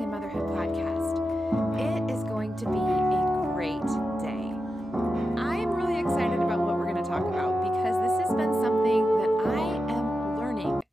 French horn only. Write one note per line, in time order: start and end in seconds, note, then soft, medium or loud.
0.00 0.35 D4 soft
0.36 2.36 E4 medium
2.66 3.45 F#4 medium
3.44 3.82 D4 medium
3.81 4.18 C#4 soft
4.93 7.17 F4 medium
7.15 7.24 F#4 medium
7.23 7.32 G#4 soft
7.30 8.29 F#4 medium
8.29 9.48 A4 medium
9.46 10.67 D4 medium
10.65 10.81 F4 medium